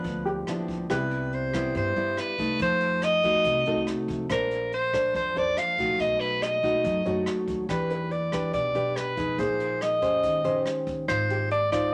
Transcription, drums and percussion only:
0.04 kick, closed hi-hat
0.26 closed hi-hat
0.47 cross-stick, closed hi-hat
0.68 kick, closed hi-hat
0.90 kick, cross-stick, closed hi-hat
1.11 closed hi-hat
1.32 closed hi-hat
1.54 kick, cross-stick, closed hi-hat
1.75 kick, closed hi-hat
1.96 closed hi-hat
2.17 cross-stick, closed hi-hat
2.38 kick, closed hi-hat
2.59 kick, closed hi-hat
2.80 closed hi-hat
3.02 cross-stick, closed hi-hat
3.23 kick, closed hi-hat
3.44 kick, closed hi-hat
3.66 closed hi-hat
3.87 cross-stick, closed hi-hat
4.08 kick, closed hi-hat
4.30 kick, cross-stick, closed hi-hat
4.51 closed hi-hat
4.72 closed hi-hat
4.93 kick, cross-stick, closed hi-hat
5.15 kick, closed hi-hat
5.36 closed hi-hat
5.57 cross-stick, closed hi-hat
5.78 kick, closed hi-hat
6.00 kick, closed hi-hat
6.21 closed hi-hat
6.42 cross-stick, closed hi-hat
6.63 kick, closed hi-hat
6.84 kick, closed hi-hat
7.06 closed hi-hat
7.26 cross-stick, closed hi-hat
7.48 kick, closed hi-hat
7.69 kick, cross-stick, closed hi-hat
7.90 closed hi-hat
8.11 closed hi-hat
8.32 kick, cross-stick, closed hi-hat
8.53 kick, closed hi-hat
8.75 closed hi-hat
8.96 cross-stick, closed hi-hat
9.17 kick, closed hi-hat
9.38 kick, closed hi-hat
9.60 closed hi-hat
9.81 cross-stick, closed hi-hat
10.02 kick, closed hi-hat
10.23 kick, closed hi-hat
10.44 closed hi-hat
10.66 cross-stick, closed hi-hat
10.87 kick, closed hi-hat
11.08 kick, cross-stick, closed hi-hat
11.30 closed hi-hat
11.51 closed hi-hat
11.72 kick, cross-stick, closed hi-hat

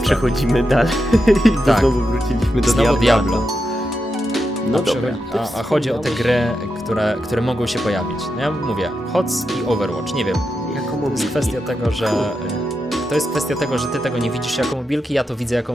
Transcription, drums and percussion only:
0.06 kick, closed hi-hat
0.49 closed hi-hat
0.71 closed hi-hat
0.92 snare, closed hi-hat
1.13 kick, closed hi-hat
1.35 closed hi-hat
1.46 cross-stick
1.78 kick, closed hi-hat
2.21 closed hi-hat
2.42 kick, closed hi-hat
2.64 snare, closed hi-hat
2.85 closed hi-hat
2.96 cross-stick
3.07 closed hi-hat
3.49 closed hi-hat
3.92 closed hi-hat
4.14 closed hi-hat
4.19 closed hi-hat
4.24 closed hi-hat
4.30 closed hi-hat
4.35 snare, closed hi-hat
4.56 closed hi-hat
4.78 closed hi-hat
6.06 snare
7.78 snare
9.49 snare
10.35 kick
11.21 snare
11.42 kick
11.85 kick
12.06 closed hi-hat
12.49 closed hi-hat
12.71 closed hi-hat
12.92 snare, closed hi-hat
13.13 closed hi-hat
13.35 closed hi-hat
13.78 closed hi-hat
14.21 closed hi-hat
14.42 closed hi-hat
14.64 snare, closed hi-hat

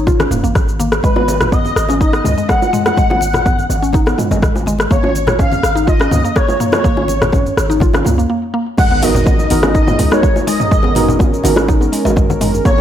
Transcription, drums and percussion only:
0.07 kick, high conga, low conga, cabasa
0.20 cross-stick, muted conga, high conga, cabasa
0.31 mid tom, cabasa
0.44 cabasa
0.55 kick, cross-stick, muted conga, high conga, low conga, cabasa
0.69 cabasa
0.80 high conga, cabasa
0.92 cross-stick, muted conga, cabasa
1.03 kick, low bongo, high conga, cabasa
1.16 high bongo
1.28 low bongo, muted conga, cabasa
1.41 cross-stick, high bongo, high conga, low conga, cabasa
1.52 kick, mid tom, cabasa
1.65 low bongo, muted conga, cabasa
1.76 cross-stick, cabasa
1.89 low bongo, cabasa
2.01 kick, cabasa
2.13 cross-stick, muted conga, cabasa
2.25 mid tom, low bongo, high conga, cabasa
2.38 cabasa
2.49 kick, cross-stick, low bongo, muted conga, cabasa
2.62 high bongo, cabasa
2.73 mid tom, cabasa
2.86 cross-stick, high bongo, low bongo, muted conga, cabasa
2.97 kick, high conga, cabasa
3.10 high bongo, low bongo
3.21 muted conga, cabasa
3.33 cross-stick, high bongo, high conga, low conga, cabasa
3.46 kick, mid tom, low bongo, cabasa
3.59 muted conga, cabasa
3.70 low bongo, cabasa
3.83 cabasa
3.93 kick, high conga, low conga, cabasa
4.06 cross-stick, low bongo, muted conga, high conga, cabasa
4.18 mid tom, high bongo, cabasa
4.31 low bongo, cabasa
4.42 kick, cross-stick, muted conga, high conga, low conga, cabasa
4.56 high bongo, cabasa
4.66 low bongo, high conga, cabasa
4.79 cross-stick, muted conga, cabasa
4.90 kick, low bongo, high conga, cabasa
5.04 high bongo
5.16 muted conga, cabasa
5.27 cross-stick, high bongo, low bongo, high conga, low conga, cabasa
5.39 kick, mid tom, cabasa
5.51 low bongo, muted conga, cabasa
5.63 cross-stick, cabasa
5.77 cabasa
5.88 kick, low bongo, cabasa
6.00 cross-stick, muted conga, cabasa
6.11 mid tom, low bongo, high conga, cabasa
6.25 cabasa
6.36 kick, cross-stick, muted conga, cabasa
6.48 high bongo, low bongo, cabasa
6.60 mid tom, cabasa
6.72 cross-stick, high bongo, low bongo, muted conga, cabasa
6.85 kick, high conga, cabasa
6.97 high bongo
7.08 low bongo, muted conga, cabasa
7.22 cross-stick, high bongo, high conga, low conga, cabasa
7.32 kick, mid tom, low bongo, cabasa
7.46 muted conga, cabasa
7.57 cross-stick, cabasa
7.70 low bongo, cabasa
7.80 kick, high conga, low conga, cabasa
7.93 cross-stick, low bongo, muted conga, high conga, cabasa
8.05 mid tom, high bongo, cabasa
8.19 cabasa
8.78 kick, crash, low bongo, cabasa
8.91 high conga
9.02 open hi-hat, low bongo, muted conga, cabasa
9.15 low conga, cabasa
9.26 kick, high bongo, cabasa
9.39 low bongo, muted conga, cabasa
9.50 open hi-hat, high conga, cabasa
9.63 cross-stick, high bongo, low bongo, cabasa
9.75 kick, muted conga, cabasa
9.87 mid tom, high bongo, cabasa
9.99 open hi-hat, low bongo, high conga, low conga, cabasa
10.11 cross-stick, muted conga, cabasa
10.23 kick, low bongo, cabasa
10.36 high bongo, cabasa
10.47 open hi-hat, muted conga, cabasa
10.60 mid tom, low bongo, cabasa
10.72 kick, cabasa
10.83 low bongo, high conga
10.95 mid tom, open hi-hat, muted conga, cabasa
11.08 low conga, cabasa
11.19 kick, high bongo, low bongo, cabasa
11.34 muted conga, cabasa
11.44 open hi-hat, low bongo, high conga, cabasa
11.56 cross-stick, high bongo, cabasa
11.68 kick, muted conga, high conga, low conga, cabasa
11.81 low bongo, cabasa
11.93 open hi-hat, cabasa
12.05 low bongo, muted conga, cabasa
12.16 kick, mid tom, low conga, cabasa
12.30 high conga, cabasa
12.41 mid tom, open hi-hat, low bongo, muted conga, cabasa
12.54 high conga, cabasa
12.65 kick, low bongo, cabasa

